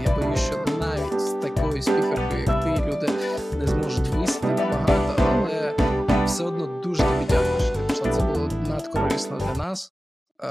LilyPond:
<<
  \new Staff \with { instrumentName = "Alto saxophone" } { \time 4/4 \key c \lydian \tempo 4 = 100 d''8 c''8 a'8 g'2 r8 | e''8 d''8 b'8 a'2 r8 | d''8 c''8 a'8. g'4.~ g'16 g'8 | b'8. a'8. g'16 e'4.~ e'16 r8 | }
  \new Staff \with { instrumentName = "Horn section" } { \time 4/4 \key c \lydian r2. <b d' g' d''>16 r16 <b d' g' d''>8 | r2. <b d' g' d''>16 r16 <b d' g' d''>8 | <b d' g' d''>8 <b d' g' d''>8 r8 <b d' g' d''>8 <b d' g' d''>8 r4 <b d' g' d''>8 | r1 | }
  \new Staff \with { instrumentName = "Clean electric guitar" } { \time 4/4 \key c \lydian <d' e' b'>8 r4 <d' e' b'>16 r8. <d' e' b'>16 r8 <d' e' b'>16 r8 | <d' e' b'>8 r8. <d' e' b'>16 r4 r16 <d' e' b'>16 r8 <d' e' b'>16 r16 | <d' e' b'>8 <d' e' b'>8 r8 <d' e' b'>8 <d' e' b'>8 r4 <d' e' b'>8 | <d' g' b'>8 r8. <d' g' b'>16 r4 r16 <d' g' b'>16 r8 <d' g' b'>16 r16 | }
  \new Staff \with { instrumentName = "Upright piano" } { \time 4/4 \key c \lydian r16 <b, g d' e'>4~ <b, g d' e'>16 r16 <g b d' g'>4 r16 <g b d' g'>8. r16 | <g b d' e'>8. r16 <g b d' g'>8. r16 <g b d' fis'>4 r16 <g b d' dis' e'>8. | <g b d' e'>8 <g b d' e'>8 r8 <g b d'>8 <g b d'>8 r4 <g b d' e'>8 | <g b d' e' fis'>4 r16 <g b d' e'>4~ <g b d' e'>16 r16 <g b d' a'>4 r16 | }
  \new Staff \with { instrumentName = "Fingered electric bass" } { \clef bass \time 4/4 \key c \lydian c,8 r8. d,8 r8. c,8 r8 b,,16 b,,16 | c,8 r4 r16 d,16 c,16 r16 c16 r8 c16 r16 b,,16 | c,8 c,8 r8 c,8 c,8 r4 c,8 | e,,8 r16 g,,16 r16 b,,16 r16 e,16 a,,8 r16 g,,16 r8 g,,16 dis,,16 | }
  \new DrumStaff \with { instrumentName = "Drums" } \drummode { \time 4/4 <hh bd>16 hh16 <hh bd>16 hh16 <hh sn>16 hh16 hho16 hh16 hh16 <hh sn>16 <hh bd>16 hh16 <hh sn>16 hh16 hh16 hh16 | <hh bd>16 hh16 <hh bd>16 hh16 <hh sn>16 hh16 hho16 hh16 <hh bd>16 <hh sn>16 <hh bd>16 <hh bd>16 <hh sn>16 hh16 hh16 hh16 | <cymc bd sn>8 <bd sn>8 r8 <bd sn>8 <bd sn>4 r8 <cymc bd sn>8 | <cymc hh bd>16 hh16 <hh bd>16 hh16 <hh sn>16 hh16 <hh bd>16 hh16 hh16 hh16 hh16 hh16 <hh sn>16 hh16 hho16 hh16 | }
>>